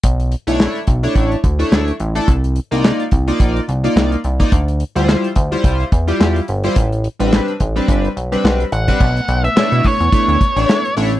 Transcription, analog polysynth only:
X:1
M:4/4
L:1/16
Q:"Swing 16ths" 1/4=107
K:Bphr
V:1 name="Analog polysynth"
z3 [A,DE^c]2 z2 [A,DEc]2 z2 [A,DEc]2 z2 [A,DEA] | z3 [_B,_E=Fd]2 z2 [B,EFd]2 z2 [B,EFd]2 z2 [B,EFd] | z3 [G,E=Fc]2 z2 [G,EFc]2 z2 [G,EFG]2 z2 [G,EFc] | z3 [G,CDB]2 z2 [G,CDB]2 z2 [G,CDB]2 z2 [G,CDB] |
z4 [A,DE^c]2 z2 [A,DEc]2 z [A,DEc]2 z [A,DEc] z |]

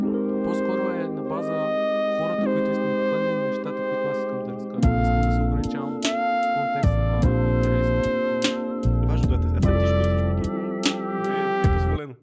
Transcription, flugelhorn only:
X:1
M:6/8
L:1/8
Q:3/8=50
K:Ablyd
V:1 name="Flugelhorn"
c3 e3 | c3 c2 z | f2 z f2 d | c4- c z |
d2 z G3 |]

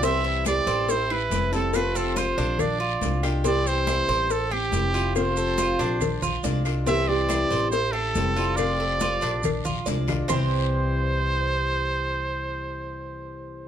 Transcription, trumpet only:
X:1
M:4/4
L:1/8
Q:1/4=140
K:C
V:1 name="Trumpet"
e2 d2 c B2 A | B A c2 d3 z | d c3 A G3 | c6 z2 |
e d3 c A3 | d6 z2 | c8- | c8 |]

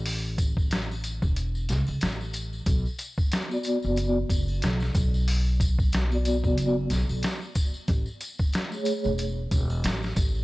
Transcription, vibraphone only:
X:1
M:4/4
L:1/16
Q:"Swing 16ths" 1/4=92
K:Bdor
V:1 name="Vibraphone"
z16 | z4 z [B,Fd]3 [B,Fd] z6 z | z4 z [B,Fd]3 [B,d] z6 z | z4 z [A,Gc]3 z8 |]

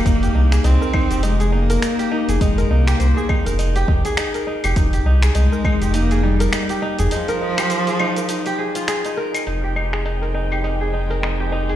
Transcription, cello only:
X:1
M:4/4
L:1/8
Q:"Swing 16ths" 1/4=102
K:Fm
V:1 name="Cello"
B,2 C2 A, B,3 | A, B,3 z4 | z2 A,2 B, G,2 z | F,6 z2 |
z8 |]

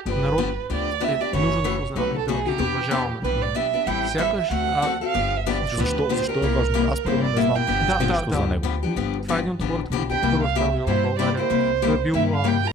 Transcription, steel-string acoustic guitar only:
X:1
M:4/4
L:1/8
Q:"Swing" 1/4=189
K:Gmix
V:1 name="Steel-string acoustic guitar"
[D,F,B,DG] z [D,F,B,DG] z [D,F,B,DG] z [D,F,B,DG] [B,DG] | [^C,E,A,^C^F] z [C,E,A,CF] z [B,,^F,A,^DF] z [B,,F,A,DF] [A,DF] | [E,B,DG] z [E,B,DG] z [E,B,DG] z [E,B,DG] [B,DG] | [E,G,CEA] z [E,G,CEA] z [D,A,C^FA] z [D,A,CFA] [CFA] |
[D,F,B,DG] z [D,F,B,DG] z [D,F,B,DG] z [D,F,B,DG] [B,DG] | [C,G,_B,EG] z [C,G,B,EG] z [C,G,B,EG] z [C,G,B,EG] [B,EG] | [D,F,B,DG] z [D,F,B,DG] z [D,F,B,DG] z [D,F,B,DG] [B,DG] | [D,F,B,DG] z [D,F,B,DG] z [D,F,B,DG] z [D,F,B,DG] [B,DG] |
[C,G,_B,EG] z [C,G,B,EG] z [C,G,B,EG] z [C,G,B,EG] [B,EG] | [C,G,_B,EG] z [C,G,B,EG] z [C,G,B,EG] z [C,G,B,EG] [B,EG] |]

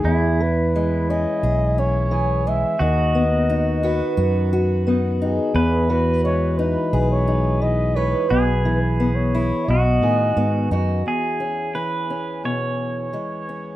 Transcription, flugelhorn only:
X:1
M:4/4
L:1/16
Q:1/4=87
K:E
V:1 name="Flugelhorn"
G2 B4 d4 c4 e2 | d8 z6 G2- | G2 B2 c2 B3 c3 d2 c2 | B3 B2 c3 d6 z2 |
z16 |]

